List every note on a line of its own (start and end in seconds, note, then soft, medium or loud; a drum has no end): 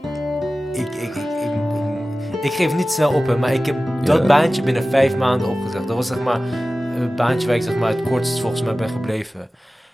0.04 0.79 D2 medium
0.04 0.41 D4 medium
0.41 0.78 F#4 medium
0.79 1.16 E4 medium
0.79 muted steel-string acoustic guitar stroke medium
1.16 2.32 D4 medium
1.55 2.31 A2 medium
1.95 3.10 A3 soft
2.32 3.10 A4 medium
2.32 muted steel-string acoustic guitar stroke medium
3.10 5.00 C3 medium
3.10 4.25 G4 medium
3.48 5.00 E4 medium
3.87 7.37 B3 soft
4.23 7.27 G3 medium
4.23 4.63 F#4 medium
4.63 5.01 G4 medium
4.99 6.09 G2 medium
4.99 5.39 G4 medium
5.40 6.15 A4 medium
5.76 6.10 C4 soft
6.13 7.28 B2 medium
6.13 6.52 G4 medium
6.52 7.28 E4 medium
7.28 9.11 E3 medium
7.28 7.66 F#4 medium
7.69 8.05 G4 medium
8.04 9.11 B2 medium
8.04 8.78 G4 medium
8.41 9.11 B3 soft
8.79 9.11 E4 soft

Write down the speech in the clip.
Ik, ik, ik, ik, ik, geef niet snel op, hè, maar ik heb dat baantje binnen vijf maanden opgezegd. Dat was zeg maar een baantje waar ik zeg maar het kortst volgens mij ben gebleven.